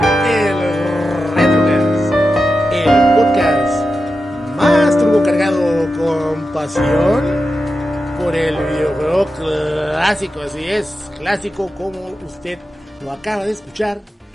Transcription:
0.01 1.34 G2 medium
0.01 1.35 D3 medium
0.01 1.35 D4 medium
0.01 1.36 B4 soft
0.01 1.39 G5 loud
1.36 2.83 G#2 medium
1.36 2.83 F3 soft
1.36 2.84 C4 soft
1.36 2.84 C5 soft
1.36 2.12 D#5 medium
2.12 2.37 D5 medium
2.36 2.88 D#5 medium
2.85 4.58 G2 medium
2.85 4.58 G3 soft
2.85 4.59 C4 soft
2.85 4.59 C5 soft
2.85 3.42 F5 medium
3.41 4.63 D#5 medium
4.61 6.71 G2 soft
4.61 6.72 F3 soft
4.61 6.72 D4 soft
4.61 6.72 B4 soft
4.61 6.76 D5 medium
6.75 11.13 C2 medium
6.75 11.13 G2 soft
6.75 8.55 C5 medium
8.55 12.91 G4 soft
8.55 12.93 C5 soft
8.59 12.95 D#5 soft

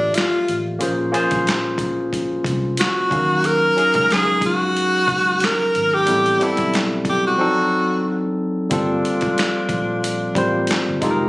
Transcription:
0.00 0.10 A1 medium
0.00 0.79 A#3 medium
0.00 0.17 D4 medium
0.00 0.81 F4 medium
0.00 0.82 G4 medium
0.00 0.82 A4 medium
0.00 0.82 E5 medium
0.14 0.65 F4 medium
0.14 snare loud
0.14 closed hi-hat medium
0.19 clap medium
0.48 0.77 A1 medium
0.48 closed hi-hat medium
0.79 1.10 A#1 loud
0.79 1.07 A#3 medium
0.79 1.08 C#4 medium
0.79 1.08 F4 medium
0.79 1.08 G#4 medium
0.79 1.09 C5 medium
0.79 closed hi-hat medium
1.12 2.22 A#3 medium
1.12 2.22 C#4 medium
1.12 2.22 F4 medium
1.12 2.23 G#4 medium
1.12 2.23 C5 medium
1.12 closed hi-hat medium
1.31 2.42 A#1 medium
1.31 kick medium
1.31 closed hi-hat soft
1.47 snare loud
1.47 clap medium
1.47 closed hi-hat medium
1.78 kick loud
1.78 closed hi-hat medium
2.13 kick medium
2.13 closed hi-hat medium
2.44 2.74 C2 medium
2.44 kick medium
2.44 closed hi-hat medium
2.77 3.48 F#4 loud
2.77 snare loud
2.77 closed hi-hat medium
2.82 clap medium
3.10 3.69 D#2 medium
3.10 3.65 F#3 medium
3.10 3.66 C#4 medium
3.10 3.66 D#4 medium
3.10 3.67 A#4 medium
3.10 3.67 F5 medium
3.10 kick loud
3.10 closed hi-hat medium
3.44 4.14 A#4 loud
3.44 closed hi-hat medium
3.76 4.85 F#3 medium
3.76 4.86 C#4 medium
3.76 4.86 D#4 medium
3.76 4.87 G#4 medium
3.76 4.87 F5 medium
3.76 closed hi-hat medium
3.94 5.06 C#2 medium
3.94 kick loud
3.94 closed hi-hat soft
4.11 4.44 G#4 loud
4.11 snare loud
4.11 clap medium
4.11 closed hi-hat medium
4.41 kick loud
4.41 closed hi-hat medium
4.46 5.46 F#4 loud
4.77 closed hi-hat medium
5.08 5.38 C#2 medium
5.08 kick medium
5.08 closed hi-hat medium
5.40 snare loud
5.40 closed hi-hat medium
5.45 5.96 A#4 loud
5.45 clap medium
5.75 6.04 G#1 medium
5.75 closed hi-hat medium
5.94 6.45 G4 medium
6.06 6.37 A1 loud
6.06 6.34 G3 medium
6.06 6.35 B3 medium
6.06 6.35 C4 medium
6.06 6.36 E4 medium
6.06 6.36 A4 medium
6.06 closed hi-hat medium
6.26 closed hi-hat soft
6.39 7.39 G3 medium
6.39 7.39 B3 medium
6.39 7.37 C4 medium
6.39 7.40 E4 medium
6.39 7.40 A4 medium
6.39 closed hi-hat medium
6.44 6.81 E4 medium
6.57 7.36 B1 medium
6.57 kick loud
6.57 closed hi-hat soft
6.74 snare loud
6.74 clap medium
6.74 closed hi-hat medium
7.05 kick loud
7.05 closed hi-hat medium
7.09 7.24 G4 medium
7.27 8.20 F#4 medium
7.38 7.45 F3 medium
7.38 8.48 C4 medium
7.38 8.48 D4 medium
7.38 8.49 D#4 medium
7.38 8.49 A4 medium
7.44 8.51 F#3 medium
8.70 9.00 G1 loud
8.70 9.80 G3 medium
8.70 9.80 A#3 medium
8.70 9.80 C4 medium
8.70 10.65 C4 medium
8.70 10.65 D4 medium
8.70 10.65 F4 medium
8.70 9.81 F4 medium
8.70 9.81 A4 medium
8.70 kick loud
8.70 closed hi-hat medium
9.05 closed hi-hat medium
9.21 kick medium
9.21 closed hi-hat soft
9.38 snare loud
9.38 clap medium
9.38 closed hi-hat medium
9.69 10.28 A#1 medium
9.69 kick loud
9.69 closed hi-hat medium
10.04 closed hi-hat medium
10.35 10.65 A1 medium
10.35 11.02 G3 medium
10.35 11.02 A#3 medium
10.35 11.02 C4 medium
10.35 11.02 F4 medium
10.35 11.03 C5 medium
10.35 kick medium
10.35 closed hi-hat medium
10.67 snare loud
10.67 closed hi-hat medium
10.72 clap medium
10.88 11.01 G1 loud
11.01 11.29 F1 medium
11.01 11.29 G#3 medium
11.01 11.29 C4 medium
11.01 11.29 D#4 medium
11.01 11.29 F4 medium
11.01 11.29 G4 medium
11.01 11.10 A4 medium
11.01 kick loud
11.01 closed hi-hat medium
11.11 11.29 A#4 medium

